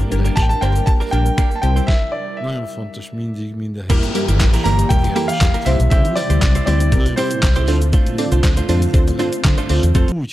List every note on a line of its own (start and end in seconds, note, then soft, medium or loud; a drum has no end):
0.00 1.59 G3 medium
0.00 1.61 D4 medium
0.00 0.10 G4 medium
0.00 0.10 A#4 medium
0.00 1.61 A#4 medium
0.00 shaker soft
0.12 0.28 G1 medium
0.12 0.27 A#3 medium
0.12 0.27 D4 medium
0.12 0.27 G4 medium
0.12 0.27 A#4 loud
0.12 closed hi-hat medium
0.12 shaker medium
0.24 0.40 A#3 medium
0.24 0.40 D4 medium
0.24 0.40 G4 medium
0.24 0.40 A#4 medium
0.24 shaker medium
0.36 0.53 A1 medium
0.36 0.52 A#3 medium
0.36 0.52 D4 medium
0.36 0.52 G4 medium
0.36 0.52 A#4 medium
0.36 0.42 A5 loud
0.36 finger snap loud
0.36 kick loud
0.36 closed hi-hat medium
0.36 shaker medium
0.42 0.50 G5 medium
0.49 0.61 A5 loud
0.49 muted clean electric guitar stroke soft
0.49 shaker medium
0.61 0.78 G1 medium
0.61 0.82 A#3 medium
0.61 0.77 A#3 medium
0.61 0.77 D4 medium
0.61 0.75 D4 medium
0.61 0.77 G4 medium
0.61 0.75 G4 medium
0.61 0.74 A#4 medium
0.61 0.77 C5 loud
0.61 0.85 G5 loud
0.61 closed hi-hat medium
0.61 shaker medium
0.75 muted clean electric guitar stroke soft
0.75 shaker medium
0.86 1.02 A#3 medium
0.86 1.02 D4 medium
0.86 1.02 G4 medium
0.86 1.02 A#4 medium
0.86 0.92 A5 loud
0.86 muted clean electric guitar stroke soft
0.86 kick loud
0.86 closed hi-hat medium
0.86 shaker medium
1.00 1.11 A#3 medium
1.00 1.11 D4 medium
1.00 1.12 G4 medium
1.00 1.12 A#4 medium
1.00 shaker soft
1.11 1.29 A#1 medium
1.11 1.29 A#3 medium
1.11 1.27 A#3 medium
1.11 1.25 D4 medium
1.11 1.28 D4 medium
1.11 1.28 G4 medium
1.11 1.25 G4 medium
1.11 1.28 A#4 medium
1.11 1.25 A#4 medium
1.11 1.58 G5 loud
1.11 closed hi-hat soft
1.11 shaker soft
1.26 muted clean electric guitar stroke soft
1.26 shaker medium
1.38 1.58 A#3 medium
1.38 1.53 A#3 medium
1.38 1.51 D4 medium
1.38 1.53 D4 medium
1.38 1.53 G4 medium
1.38 1.50 G4 loud
1.38 1.53 A#4 medium
1.38 1.50 A#4 medium
1.38 finger snap loud
1.38 kick loud
1.38 closed hi-hat medium
1.38 shaker medium
1.51 muted clean electric guitar stroke soft
1.51 shaker soft
1.56 1.62 A5 medium
1.62 1.79 C2 loud
1.62 1.88 C3 medium
1.62 1.88 G3 medium
1.62 1.83 C4 medium
1.62 1.83 E4 medium
1.62 1.88 E4 medium
1.62 1.83 G4 medium
1.62 1.84 C5 medium
1.62 1.86 G5 medium
1.62 muted clean electric guitar stroke soft
1.62 closed hi-hat soft
1.62 shaker medium
1.76 1.92 C4 medium
1.76 1.92 E4 medium
1.76 1.92 G4 medium
1.76 1.91 C5 medium
1.76 shaker medium
1.87 2.13 E5 loud
1.87 kick loud
1.87 snare medium
2.12 2.36 D5 medium
2.37 3.35 E5 medium
3.90 3.98 E1 loud
3.90 5.65 E3 medium
3.90 4.05 G3 loud
3.90 4.13 A#3 medium
3.90 4.05 A#3 loud
3.90 5.65 A#3 medium
3.90 4.05 E4 loud
3.90 4.13 E4 medium
3.90 4.05 G4 loud
3.90 5.65 G4 medium
3.90 4.14 G4 medium
3.90 4.05 A#4 loud
3.90 4.14 A#4 loud
3.90 kick loud
3.90 closed hi-hat medium
3.90 crash loud
3.90 downlifter medium
3.90 shaker medium
4.03 closed hi-hat soft
4.03 shaker soft
4.15 4.30 G3 medium
4.15 4.30 A#3 medium
4.15 4.30 E4 medium
4.15 4.30 G4 medium
4.15 4.30 A#4 loud
4.15 muted clean electric guitar stroke soft
4.15 open hi-hat medium
4.15 shaker medium
4.28 4.40 G1 medium
4.28 4.39 A#3 medium
4.28 4.39 E4 medium
4.28 4.40 G4 medium
4.28 4.40 A#4 medium
4.28 closed hi-hat soft
4.28 shaker medium
4.40 4.56 A1 medium
4.40 4.55 G3 medium
4.40 4.55 A#3 medium
4.40 4.55 E4 medium
4.40 4.55 G4 medium
4.40 4.55 A#4 loud
4.40 muted clean electric guitar stroke soft
4.40 kick loud
4.40 snare loud
4.40 clap loud
4.40 closed hi-hat medium
4.40 shaker medium
4.53 4.64 A#3 medium
4.53 4.65 E4 medium
4.53 4.65 G4 medium
4.53 4.65 A#4 medium
4.53 closed hi-hat medium
4.53 shaker soft
4.53 shaker medium
4.64 4.82 G1 medium
4.64 4.80 G3 medium
4.64 4.86 A#3 medium
4.64 4.80 A#3 medium
4.64 4.80 E4 medium
4.64 4.78 E4 loud
4.64 4.80 G4 medium
4.64 4.78 G4 medium
4.64 4.80 A#4 medium
4.64 4.78 A#4 loud
4.64 4.88 A#5 loud
4.64 open hi-hat medium
4.64 shaker soft
4.64 shaker medium
4.79 muted clean electric guitar stroke medium
4.79 closed hi-hat medium
4.79 shaker medium
4.89 5.07 E1 loud
4.89 5.05 G3 loud
4.89 5.05 A#3 medium
4.89 5.06 E4 medium
4.89 5.06 G4 medium
4.89 5.06 A#4 loud
4.89 5.30 G5 loud
4.89 kick loud
4.89 closed hi-hat medium
4.89 shaker medium
5.04 muted clean electric guitar stroke soft
5.04 closed hi-hat medium
5.04 shaker soft
5.04 shaker medium
5.16 5.31 G3 medium
5.16 5.36 A#3 medium
5.16 5.31 A#3 medium
5.16 5.29 E4 medium
5.16 5.31 E4 medium
5.16 5.31 G4 medium
5.16 5.28 G4 medium
5.16 5.31 A4 medium
5.16 5.28 A#4 loud
5.16 open hi-hat medium
5.16 shaker medium
5.16 shaker soft
5.28 5.67 F5 loud
5.28 muted clean electric guitar stroke medium
5.28 closed hi-hat medium
5.28 shaker medium
5.28 shaker soft
5.41 5.50 E2 loud
5.41 5.56 G3 medium
5.41 5.56 A#3 medium
5.41 5.56 E4 medium
5.41 5.56 G4 medium
5.41 5.56 A#4 medium
5.41 muted clean electric guitar stroke soft
5.41 kick loud
5.41 snare loud
5.41 clap loud
5.41 closed hi-hat medium
5.41 shaker medium
5.54 5.66 A#3 medium
5.54 5.65 E4 medium
5.54 5.66 G4 medium
5.54 5.67 A#4 medium
5.54 closed hi-hat soft
5.54 shaker soft
5.65 5.75 C2 loud
5.65 7.66 C3 medium
5.65 7.66 G3 medium
5.65 6.07 G3 medium
5.65 5.82 C4 medium
5.65 6.07 C4 medium
5.65 7.66 E4 medium
5.65 6.07 E4 medium
5.65 5.79 E4 medium
5.65 6.07 G4 medium
5.65 5.79 G4 medium
5.65 6.07 C5 medium
5.65 5.78 C5 medium
5.65 5.89 E5 medium
5.65 open hi-hat medium
5.65 shaker medium
5.80 5.87 B1 medium
5.80 muted clean electric guitar stroke medium
5.80 closed hi-hat medium
5.80 shaker soft
5.80 shaker medium
5.90 6.00 C2 loud
5.90 6.15 C4 medium
5.90 6.15 E4 medium
5.90 6.15 G4 medium
5.90 6.15 C5 medium
5.90 6.14 E5 loud
5.90 kick loud
5.90 closed hi-hat medium
5.90 shaker medium
6.05 closed hi-hat soft
6.05 shaker medium
6.16 6.32 G3 medium
6.16 6.32 C4 medium
6.16 6.32 E4 medium
6.16 6.32 G4 medium
6.16 6.32 C5 medium
6.16 6.65 D5 loud
6.16 muted clean electric guitar stroke soft
6.16 open hi-hat medium
6.16 shaker medium
6.30 6.37 D2 medium
6.30 6.41 C4 medium
6.30 6.41 E4 medium
6.30 6.41 G4 medium
6.30 6.42 C5 medium
6.30 closed hi-hat medium
6.30 shaker medium
6.30 shaker soft
6.42 6.57 G3 medium
6.42 6.57 C4 medium
6.42 6.57 E4 medium
6.42 6.57 G4 medium
6.42 6.57 C5 medium
6.42 muted clean electric guitar stroke soft
6.42 kick loud
6.42 snare loud
6.42 clap loud
6.42 closed hi-hat medium
6.42 shaker medium
6.55 6.66 C4 medium
6.55 6.66 E4 medium
6.55 6.67 G4 medium
6.55 6.67 C5 medium
6.55 closed hi-hat medium
6.55 shaker soft
6.55 shaker medium
6.66 6.94 D2 medium
6.66 6.82 G3 medium
6.66 6.82 C4 medium
6.66 6.87 C4 medium
6.66 6.82 E4 medium
6.66 6.80 E4 medium
6.66 6.82 G4 medium
6.66 6.80 G4 loud
6.66 6.82 C5 medium
6.66 6.79 C5 medium
6.66 7.13 D5 medium
6.66 open hi-hat medium
6.66 shaker medium
6.80 muted clean electric guitar stroke soft
6.80 closed hi-hat medium
6.80 shaker medium
6.92 7.08 C2 medium
6.92 7.07 G3 loud
6.92 7.07 C4 medium
6.92 7.07 E4 medium
6.92 7.07 G4 medium
6.92 7.07 A#4 loud
6.92 kick loud
6.92 closed hi-hat medium
6.92 shaker medium
7.06 muted clean electric guitar stroke soft
7.06 closed hi-hat medium
7.06 shaker medium
7.16 7.32 G3 medium
7.16 7.32 C4 medium
7.16 7.38 C4 loud
7.16 7.32 E4 medium
7.16 7.31 E4 medium
7.16 7.32 G4 medium
7.16 7.30 G4 loud
7.16 7.64 C5 medium
7.16 7.32 C5 medium
7.16 7.30 C5 loud
7.16 open hi-hat medium
7.16 shaker medium
7.16 shaker soft
7.31 muted clean electric guitar stroke soft
7.31 closed hi-hat medium
7.31 shaker medium
7.31 shaker soft
7.42 7.68 C2 medium
7.42 7.58 G3 medium
7.42 7.58 C4 medium
7.42 7.58 E4 medium
7.42 7.58 G4 medium
7.42 7.58 C5 medium
7.42 muted clean electric guitar stroke medium
7.42 kick loud
7.42 snare loud
7.42 clap loud
7.42 closed hi-hat medium
7.42 shaker medium
7.56 7.68 C4 medium
7.56 7.68 E4 medium
7.56 7.69 G4 medium
7.56 7.68 C5 medium
7.56 closed hi-hat medium
7.56 shaker soft
7.68 7.93 D2 loud
7.68 9.93 D3 medium
7.68 7.84 A3 medium
7.68 8.09 C4 medium
7.68 10.12 C4 medium
7.68 8.09 D4 medium
7.68 7.81 D4 medium
7.68 8.09 F4 medium
7.68 9.93 F4 medium
7.68 7.81 F4 medium
7.68 8.09 A4 medium
7.68 8.09 C5 medium
7.68 7.80 C5 medium
7.68 open hi-hat medium
7.68 shaker medium
7.81 muted clean electric guitar stroke soft
7.81 closed hi-hat medium
7.81 shaker soft
7.81 shaker medium
7.93 8.16 A3 medium
7.93 8.17 D4 medium
7.93 8.17 F4 loud
7.93 8.17 C5 medium
7.93 kick loud
7.93 closed hi-hat medium
7.93 shaker medium
8.06 closed hi-hat soft
8.06 shaker medium
8.06 shaker soft
8.18 8.33 C4 medium
8.18 8.33 D4 medium
8.18 8.33 F4 medium
8.18 8.33 A4 medium
8.18 8.33 D5 loud
8.18 muted clean electric guitar stroke soft
8.18 open hi-hat medium
8.18 shaker medium
8.32 8.39 C2 medium
8.32 8.43 A3 medium
8.32 8.43 D4 medium
8.32 8.43 F4 medium
8.32 8.44 C5 medium
8.32 closed hi-hat medium
8.32 shaker medium
8.32 shaker soft
8.43 8.60 D2 loud
8.43 8.58 C4 medium
8.43 8.58 D4 medium
8.43 8.58 F4 medium
8.43 8.58 A4 medium
8.43 8.59 C5 loud
8.43 muted clean electric guitar stroke soft
8.43 kick loud
8.43 snare medium
8.43 clap loud
8.43 closed hi-hat medium
8.43 shaker medium
8.57 8.68 A3 medium
8.57 8.68 D4 medium
8.57 8.68 F4 medium
8.57 8.69 C5 medium
8.57 closed hi-hat medium
8.57 shaker soft
8.57 shaker medium
8.69 8.85 F2 loud
8.69 8.89 A3 medium
8.69 8.84 C4 medium
8.69 8.84 D4 medium
8.69 8.82 D4 medium
8.69 8.84 F4 medium
8.69 8.82 F4 loud
8.69 8.84 A4 medium
8.69 8.84 C5 loud
8.69 8.81 C5 loud
8.69 open hi-hat medium
8.69 shaker soft
8.69 shaker medium
8.82 muted clean electric guitar stroke soft
8.82 closed hi-hat medium
8.82 shaker medium
8.94 9.10 D2 loud
8.94 9.09 C4 loud
8.94 9.09 D4 loud
8.94 9.09 F4 loud
8.94 9.09 A4 loud
8.94 9.09 C5 loud
8.94 kick loud
8.94 closed hi-hat medium
8.94 shaker medium
9.07 muted clean electric guitar stroke soft
9.07 closed hi-hat medium
9.07 shaker medium
9.07 shaker soft
9.19 9.39 A3 medium
9.19 9.34 C4 medium
9.19 9.34 D4 medium
9.19 9.32 D4 medium
9.19 9.34 F4 medium
9.19 9.32 F4 loud
9.19 9.34 A4 medium
9.19 9.34 C5 loud
9.19 9.31 C5 loud
9.19 open hi-hat medium
9.19 shaker medium
9.19 shaker soft
9.33 muted clean electric guitar stroke soft
9.33 closed hi-hat medium
9.33 shaker medium
9.33 shaker soft
9.44 9.53 D3 loud
9.44 9.59 C4 loud
9.44 9.59 D4 medium
9.44 9.59 F4 medium
9.44 9.59 A4 medium
9.44 9.59 C5 loud
9.44 kick loud
9.44 snare medium
9.44 clap loud
9.44 closed hi-hat medium
9.44 shaker medium
9.58 9.69 A3 medium
9.58 9.69 D4 medium
9.58 9.69 F4 medium
9.58 9.70 C5 medium
9.58 closed hi-hat soft
9.58 shaker soft
9.58 shaker medium
9.69 9.78 D2 medium
9.69 9.86 A3 medium
9.69 9.84 C4 loud
9.69 9.85 D4 medium
9.69 9.83 D4 medium
9.69 9.85 F4 medium
9.69 9.83 F4 medium
9.69 9.85 A4 medium
9.69 9.85 C5 loud
9.69 9.82 C5 medium
9.69 open hi-hat medium
9.69 shaker soft
9.83 9.91 E2 medium
9.83 muted clean electric guitar stroke soft
9.83 closed hi-hat medium
9.83 shaker soft
9.83 shaker medium
9.95 10.03 F2 loud
9.95 10.12 F3 medium
9.95 10.10 A3 loud
9.95 10.12 C4 medium
9.95 10.10 C4 loud
9.95 10.10 F4 loud
9.95 10.12 F4 medium
9.95 10.12 A4 medium
9.95 10.10 A4 loud
9.95 10.12 A4 medium
9.95 10.10 C5 loud
9.95 10.12 C5 medium
9.95 kick loud
9.95 closed hi-hat medium
9.95 shaker medium
10.08 closed hi-hat soft
10.08 shaker soft
10.08 shaker medium